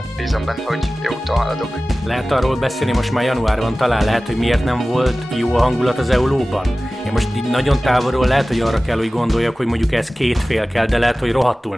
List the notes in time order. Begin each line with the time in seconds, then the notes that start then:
Already playing: C5 C6
0.03 G#1, muted clean electric guitar stroke, open hi-hat
0.16 C#2 C4 F#4 A#4 F5, closed hi-hat
0.29 D#2 C#4 F#4 G#4 A#4 D#5 G#5, kick, closed hi-hat, muted conga
0.43 closed hi-hat
0.57 C#4 F#4 A#4 D#5, open hi-hat
0.70 D#3 C#4 F#4 A#4 D#5, closed hi-hat
0.83 D#3, kick, snare, clap, high conga
0.96 muted clean electric guitar stroke, closed hi-hat
1.08 C#4 F#4 A#4 D#5, open hi-hat, low conga
1.23 D#2, muted clean electric guitar stroke, closed hi-hat
1.36 D#3, muted clean electric guitar stroke, kick, closed hi-hat
1.50 C#4 F#4 A#4 D#5, closed hi-hat
1.63 C#4 F#4 A#4 D#5, open hi-hat, muted conga, low conga
1.75 D#2, muted clean electric guitar stroke, closed hi-hat
1.89 D#2, muted clean electric guitar stroke, kick, snare, clap, high conga
2.02 muted clean electric guitar stroke, closed hi-hat, high conga
2.16 F#1 C#4 F#4 A#4 F5, open hi-hat
2.30 C#4 F#4 A#4 D#5, closed hi-hat
2.41 G#1 C4 F#4 A#4 D#5 A#5, kick, closed hi-hat, muted conga
2.55 muted clean electric guitar stroke, closed hi-hat
2.69 C4 F#4 A#4 D#5, open hi-hat
2.81 G#2 C4 F#4 A#4 D#5, closed hi-hat
2.95 G#2, kick, snare, clap, high conga
3.08 muted clean electric guitar stroke, closed hi-hat
3.20 C4 F#4 A#4 D#5, open hi-hat
3.34 G#1, muted clean electric guitar stroke, closed hi-hat
3.47 G#4 G#5, muted clean electric guitar stroke, kick, closed hi-hat
3.61 A#1 C4 F#4 A#4 D#5, snare, closed hi-hat
3.75 muted clean electric guitar stroke, open hi-hat, muted conga, low conga
3.86 C2, muted clean electric guitar stroke, closed hi-hat
4.01 G#2 C4 F#4 A#4 D#5, kick, snare, clap, high conga
4.14 muted clean electric guitar stroke, closed hi-hat, high conga
4.27 G#1, muted clean electric guitar stroke, open hi-hat
4.40 C#2 C4 F#4 A#4 F5, closed hi-hat
4.53 D#2 C#4 F#4 A#4 D#5 F#5, kick, closed hi-hat, muted conga
4.67 muted clean electric guitar stroke, closed hi-hat
4.79 C#4 F#4 A#4 D#5, open hi-hat
4.92 D#3 C#4 F#4 A#4 D#5, closed hi-hat
5.06 D#3, kick, snare, clap, high conga
5.19 muted clean electric guitar stroke, closed hi-hat
5.31 C#4 F#4 A#4 D#5, open hi-hat, low conga
5.45 D#2, muted clean electric guitar stroke, closed hi-hat
5.59 D#3, muted clean electric guitar stroke, kick, closed hi-hat
5.72 C#4 F#4 A#4 D#5, closed hi-hat
5.86 C#4 F#4 A#4 D#5, open hi-hat, muted conga, low conga
5.98 D#2, muted clean electric guitar stroke, closed hi-hat
6.12 D#2, muted clean electric guitar stroke, kick, snare, clap, high conga
6.25 muted clean electric guitar stroke, closed hi-hat, high conga
6.38 F#1 C#4 F#4 A#4 F5, open hi-hat
6.52 C#4 F#4 A#4 D#5, closed hi-hat
6.65 G#1 C4 F#4 G#4 A#4 D#5 G#5, kick, closed hi-hat, muted conga
6.78 muted clean electric guitar stroke, closed hi-hat
6.91 C4 F#4 A#4 D#5, open hi-hat, muted conga
7.05 G#2 C4 F#4 A#4 D#5, closed hi-hat
7.18 G#2, kick, snare, clap, high conga
7.31 muted clean electric guitar stroke, closed hi-hat
7.44 C4 F#4 A#4 D#5, open hi-hat
7.57 G#1, closed hi-hat
7.71 muted clean electric guitar stroke, kick, snare
7.83 A#1 C4 F#4 A#4 D#5
7.97 muted clean electric guitar stroke, snare, muted conga, low conga
8.09 C2, muted clean electric guitar stroke
8.22 G#2 C4 F#4 A#4 D#5, kick, snare, high conga
8.35 muted clean electric guitar stroke, high conga
8.39 snare
8.48 G#1, muted clean electric guitar stroke, snare
8.61 C#2 C4 F#4 A#4 F5, snare
8.77 D#2, kick, crash, muted conga
8.90 closed hi-hat
9.03 clap
9.17 D#3, closed hi-hat
9.30 D#3, kick, snare, clap, high conga
9.43 closed hi-hat
9.69 D#2, closed hi-hat
9.83 D#3, kick, closed hi-hat
9.97 closed hi-hat
10.10 muted conga, low conga
10.22 D#2, closed hi-hat
10.36 D#2, kick, snare, clap, high conga
10.37 clap
10.49 closed hi-hat, high conga
10.62 F#1
10.76 closed hi-hat, high conga
10.89 G#1, kick, closed hi-hat, muted conga
11.02 closed hi-hat
11.15 G#1, clap
11.30 closed hi-hat